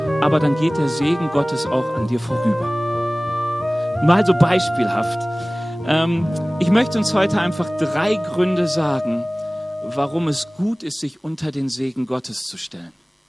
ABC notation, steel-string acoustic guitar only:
X:1
M:6/8
L:1/8
Q:3/8=54
K:G#m
V:1 name="Steel-string acoustic guitar"
[D,D=G] D G A G A | A,, =D ^E A E A | A,, =D ^E A E A | [G,,D,G,B,DA]6- |
[G,,D,G,B,DA]6 |]